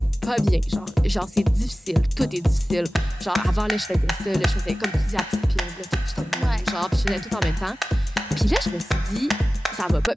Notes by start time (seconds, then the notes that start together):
0.13 closed hi-hat, shaker
0.23 high conga, shaker
0.37 closed hi-hat, high conga, low conga, shaker
0.47 kick, muted conga, shaker
0.63 closed hi-hat
0.72 high conga, shaker
0.87 closed hi-hat, muted conga, shaker
0.97 kick, low conga, shaker
1.12 closed hi-hat
1.22 muted conga, high conga, shaker
1.37 closed hi-hat, high conga, shaker
1.46 kick, shaker
1.61 closed hi-hat, muted conga, shaker
1.72 shaker
1.86 closed hi-hat, shaker
1.96 kick, muted conga, high conga, low conga, shaker
2.11 closed hi-hat, shaker
2.20 high conga, low conga, shaker
2.36 closed hi-hat, shaker
2.45 kick, muted conga, low conga, shaker
2.61 closed hi-hat
2.70 high conga, shaker
2.85 closed hi-hat, muted conga, shaker
2.95 finger snap, kick, low conga, shaker
3.10 closed hi-hat
3.20 muted conga, shaker
3.35 finger snap, closed hi-hat, high conga, shaker
3.45 kick, shaker
3.60 closed hi-hat, muted conga
3.70 finger snap, shaker
3.85 closed hi-hat, shaker
3.94 kick, muted conga, shaker
4.09 finger snap, closed hi-hat, shaker
4.20 high conga, shaker
4.34 closed hi-hat, high conga, low conga, shaker
4.44 finger snap, kick, muted conga, shaker
4.59 closed hi-hat
4.69 high conga, shaker
4.84 finger snap, closed hi-hat, muted conga, shaker
4.94 kick, low conga, shaker
5.09 closed hi-hat
5.18 finger snap, muted conga, high conga, shaker
5.33 closed hi-hat, high conga, shaker
5.43 kick, shaker
5.57 finger snap, closed hi-hat, muted conga
5.69 shaker
5.84 closed hi-hat, shaker
5.92 finger snap, kick, muted conga, high conga, low conga, shaker
6.08 closed hi-hat, shaker
6.18 high conga, low conga, shaker
6.33 finger snap, closed hi-hat, shaker
6.42 kick, muted conga, shaker
6.58 closed hi-hat
6.67 finger snap, high conga, shaker
6.82 closed hi-hat, muted conga, shaker
6.92 kick, low conga, shaker
7.07 finger snap, closed hi-hat
7.17 muted conga, shaker
7.31 closed hi-hat, high conga, shaker
7.42 finger snap, kick, shaker
7.57 closed hi-hat, muted conga
7.67 shaker
7.82 finger snap, closed hi-hat, shaker
7.91 kick, muted conga, shaker
8.07 closed hi-hat, shaker
8.16 finger snap, high conga, shaker
8.31 closed hi-hat, high conga, low conga, shaker
8.41 kick, muted conga, shaker
8.56 finger snap, closed hi-hat
8.66 high conga, shaker
8.80 closed hi-hat, muted conga, shaker
8.91 finger snap, kick, low conga, shaker
9.06 closed hi-hat, shaker
9.15 muted conga, high conga, shaker
9.30 finger snap, closed hi-hat, high conga, shaker
9.40 kick, shaker
9.54 closed hi-hat, muted conga, shaker
9.65 finger snap, shaker
9.80 closed hi-hat, shaker
9.89 kick, muted conga, high conga, low conga, shaker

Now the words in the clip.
pas bien. Genre genre c'est difficile. Tout est difficile. Genre avant là je faisais ça là je faisais comme tu dis la petite pieuvre là t'es j'étais de même, Ouais. genre puis je faisais tout en même temps. Puis là je me suis dit ça va pas.